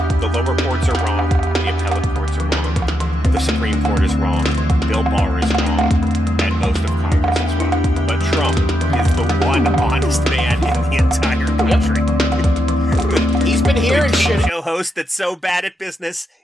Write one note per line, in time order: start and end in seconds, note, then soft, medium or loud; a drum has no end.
0.00 2.01 E2 medium
0.00 2.00 E3 medium
0.00 2.00 B3 medium
0.00 2.00 D4 medium
0.00 2.00 G4 medium
0.10 kick loud
0.10 closed hi-hat medium
0.22 closed hi-hat soft
0.34 closed hi-hat medium
0.46 closed hi-hat medium
0.58 snare loud
0.58 closed hi-hat medium
0.71 closed hi-hat soft
0.83 kick loud
0.83 closed hi-hat soft
0.83 percussion blips soft
0.86 percussion blips soft
0.89 closed hi-hat soft
0.89 percussion blips soft
0.92 snare medium
0.92 closed hi-hat soft
0.92 percussion blips soft
0.95 percussion blips soft
0.98 closed hi-hat medium
0.98 percussion blips soft
1.01 percussion blips soft
1.04 closed hi-hat medium
1.04 percussion blips soft
1.19 percussion blips medium
1.31 kick loud
1.31 closed hi-hat medium
1.31 percussion blips soft
1.35 percussion blips soft
1.39 percussion blips soft
1.43 closed hi-hat soft
1.43 percussion blips soft
1.47 percussion blips soft
1.51 percussion blips soft
1.55 snare loud
1.55 closed hi-hat medium
1.55 percussion blips soft
1.67 percussion blips medium
1.79 closed hi-hat medium
1.87 closed hi-hat medium
1.91 closed hi-hat soft
1.91 percussion blips medium
1.96 closed hi-hat soft
2.04 5.88 D2 medium
2.04 5.87 D3 medium
2.04 5.87 C4 medium
2.04 5.87 E4 medium
2.04 kick loud
2.04 closed hi-hat medium
2.16 2.27 D3 medium
2.16 closed hi-hat soft
2.28 closed hi-hat medium
2.40 2.47 F3 medium
2.40 closed hi-hat medium
2.52 snare loud
2.52 closed hi-hat medium
2.64 2.69 E3 medium
2.64 closed hi-hat soft
2.76 2.87 F3 medium
2.76 kick loud
2.76 closed hi-hat medium
2.82 percussion blips soft
2.88 snare medium
2.88 closed hi-hat soft
3.00 3.12 E3 medium
3.00 closed hi-hat medium
3.25 3.32 C4 loud
3.25 kick loud
3.25 closed hi-hat medium
3.37 closed hi-hat soft
3.37 percussion blips medium
3.49 3.53 A3 medium
3.49 snare loud
3.49 closed hi-hat medium
3.73 3.84 D4 loud
3.73 closed hi-hat medium
3.85 3.89 A3 medium
3.85 closed hi-hat soft
3.85 percussion blips medium
3.97 kick loud
3.97 closed hi-hat medium
4.09 4.20 D3 medium
4.09 closed hi-hat soft
4.33 4.41 F3 medium
4.33 closed hi-hat soft
4.36 closed hi-hat soft
4.39 closed hi-hat soft
4.42 snare loud
4.42 closed hi-hat soft
4.46 closed hi-hat medium
4.49 closed hi-hat soft
4.52 closed hi-hat soft
4.55 4.62 E3 medium
4.55 closed hi-hat soft
4.58 closed hi-hat soft
4.70 4.81 F3 medium
4.70 kick loud
4.70 closed hi-hat medium
4.70 percussion blips soft
4.82 snare medium
4.82 closed hi-hat soft
4.94 5.05 E3 medium
4.94 closed hi-hat medium
5.06 percussion blips medium
5.18 5.25 C4 loud
5.18 kick loud
5.18 closed hi-hat medium
5.18 percussion blips medium
5.42 5.47 A3 medium
5.42 snare medium
5.42 closed hi-hat medium
5.42 percussion blips soft
5.50 snare medium
5.55 snare medium
5.55 closed hi-hat soft
5.55 percussion blips medium
5.66 5.78 D4 medium
5.66 closed hi-hat medium
5.78 5.83 A3 medium
5.78 closed hi-hat medium
5.78 percussion blips medium
5.81 percussion blips medium
5.83 percussion blips soft
5.86 percussion blips soft
5.88 9.75 E2 medium
5.88 9.74 E3 medium
5.88 9.74 B3 medium
5.88 9.74 D4 medium
5.88 9.74 G4 medium
5.88 kick loud
5.88 closed hi-hat medium
5.88 percussion blips soft
6.03 6.14 D3 medium
6.03 closed hi-hat soft
6.07 closed hi-hat soft
6.11 closed hi-hat soft
6.15 closed hi-hat medium
6.27 6.34 G3 medium
6.27 closed hi-hat medium
6.39 snare loud
6.39 closed hi-hat medium
6.51 6.56 E3 medium
6.63 6.74 G3 medium
6.63 kick loud
6.63 closed hi-hat medium
6.63 percussion blips soft
6.75 snare medium
6.75 closed hi-hat soft
6.87 6.99 E3 medium
6.87 closed hi-hat medium
7.12 7.19 D4 loud
7.12 kick loud
7.12 closed hi-hat medium
7.24 percussion blips medium
7.28 percussion blips soft
7.32 7.40 B3 medium
7.32 percussion blips soft
7.36 snare loud
7.36 closed hi-hat medium
7.36 percussion blips soft
7.40 percussion blips soft
7.44 percussion blips soft
7.60 7.71 E4 loud
7.60 closed hi-hat medium
7.72 7.77 B3 medium
7.72 closed hi-hat medium
7.72 percussion blips medium
7.84 kick loud
7.84 closed hi-hat medium
7.96 8.07 D3 medium
7.96 closed hi-hat soft
8.09 closed hi-hat medium
8.20 8.28 G3 medium
8.20 closed hi-hat medium
8.33 snare loud
8.33 closed hi-hat soft
8.37 closed hi-hat soft
8.41 8.49 E3 medium
8.41 closed hi-hat soft
8.45 closed hi-hat medium
8.49 closed hi-hat medium
8.53 8.68 G3 medium
8.53 closed hi-hat medium
8.57 kick loud
8.57 snare medium
8.57 closed hi-hat medium
8.69 snare medium
8.69 closed hi-hat medium
8.81 8.92 E3 medium
8.81 closed hi-hat medium
8.93 closed hi-hat soft
8.93 percussion blips medium
8.99 percussion blips medium
9.05 9.10 B3 medium
9.05 kick loud
9.05 closed hi-hat medium
9.08 closed hi-hat medium
9.11 closed hi-hat medium
9.14 closed hi-hat soft
9.17 9.28 D3 medium
9.17 closed hi-hat medium
9.20 closed hi-hat soft
9.23 closed hi-hat soft
9.27 snare medium
9.27 closed hi-hat soft
9.29 9.37 G3 loud
9.29 closed hi-hat medium
9.29 percussion blips soft
9.42 snare medium
9.42 closed hi-hat soft
9.42 percussion blips medium
9.54 9.61 D3 medium
9.54 closed hi-hat medium
9.54 mid tom medium
9.66 9.73 G3 medium
9.66 closed hi-hat medium
9.66 mid tom medium
9.66 percussion blips medium
9.74 13.63 D2 loud
9.74 14.49 D5 medium
9.74 kick loud
9.74 percussion blips medium
9.78 13.61 D3 medium
9.78 13.61 C4 medium
9.78 13.61 E4 medium
9.78 closed hi-hat medium
9.78 percussion blips medium
9.82 percussion blips medium
9.90 10.01 D3 medium
9.90 closed hi-hat soft
10.02 closed hi-hat medium
10.02 high tom medium
10.14 10.22 F3 medium
10.14 closed hi-hat medium
10.26 snare loud
10.26 closed hi-hat medium
10.38 10.43 E3 medium
10.38 closed hi-hat soft
10.38 percussion blips medium
10.50 10.61 F3 medium
10.50 kick loud
10.50 closed hi-hat medium
10.63 closed hi-hat medium
10.63 percussion blips soft
10.66 percussion blips soft
10.69 percussion blips soft
10.72 10.86 E3 medium
10.72 closed hi-hat medium
10.72 percussion blips medium
10.99 11.06 C4 loud
10.99 kick loud
10.99 closed hi-hat medium
11.11 closed hi-hat medium
11.11 percussion blips medium
11.23 11.27 A3 medium
11.23 snare loud
11.23 closed hi-hat medium
11.47 11.58 D4 loud
11.47 closed hi-hat medium
11.59 11.64 A3 medium
11.59 closed hi-hat medium
11.59 high tom medium
11.59 percussion blips medium
11.71 kick loud
11.71 closed hi-hat medium
11.71 percussion blips medium
11.84 11.95 D3 medium
11.84 closed hi-hat soft
11.96 closed hi-hat medium
12.08 12.15 F3 medium
12.08 closed hi-hat medium
12.20 snare loud
12.20 closed hi-hat medium
12.32 12.36 E3 medium
12.32 closed hi-hat soft
12.32 percussion blips medium
12.44 12.55 F3 medium
12.44 kick loud
12.44 closed hi-hat medium
12.56 closed hi-hat medium
12.68 12.79 E3 medium
12.68 closed hi-hat medium
12.92 13.00 C4 medium
12.92 kick loud
12.92 closed hi-hat soft
12.92 high tom soft
12.95 closed hi-hat soft
12.95 high tom medium
12.97 closed hi-hat medium
12.97 percussion blips soft
13.00 closed hi-hat medium
13.00 high tom medium
13.02 closed hi-hat medium
13.02 high tom medium
13.09 closed hi-hat medium
13.09 high tom medium
13.13 13.21 A3 medium
13.13 snare loud
13.13 closed hi-hat medium
13.13 high tom medium
13.29 closed hi-hat soft
13.33 closed hi-hat soft
13.33 percussion blips soft
13.37 13.52 D4 loud
13.37 closed hi-hat soft
13.41 closed hi-hat medium
13.53 13.57 A3 medium
13.53 closed hi-hat medium
13.65 14.49 E2 medium
13.65 14.49 E3 medium
13.65 14.49 B3 medium
13.65 14.49 D4 medium
13.65 14.49 G4 medium
13.65 kick loud
13.65 closed hi-hat medium
13.65 percussion blips medium
13.77 13.88 D3 medium
13.77 closed hi-hat soft
13.89 closed hi-hat medium
13.89 high tom medium
14.01 14.09 G3 medium
14.01 closed hi-hat medium
14.13 snare loud
14.13 closed hi-hat medium
14.25 14.30 E3 medium
14.25 closed hi-hat soft
14.25 percussion blips soft
14.37 14.49 G3 medium
14.37 kick loud
14.44 percussion blips medium